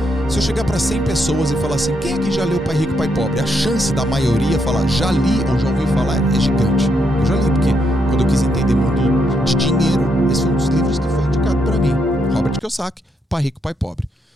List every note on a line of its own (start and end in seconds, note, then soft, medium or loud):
0.00 2.81 C2 medium
0.00 12.59 D3 medium
0.00 12.59 G3 medium
0.00 12.59 C4 medium
0.00 2.88 F4 medium
0.00 12.59 A#4 medium
2.85 12.59 C2 medium
4.26 12.59 F4 medium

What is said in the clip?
se eu chegar para 100 pessoas e falar assim: quem aqui já leu Pai Rico, Pai Pobre? A chance da maioria falar já li ou já ouvi falar é gigante. Eu já li, porque quando eu quis entender mundo de dinheiro, esse foi um dos livros que foi indicado para mim. Robert Kiyosaki, Pai Rico, Pai Pobre.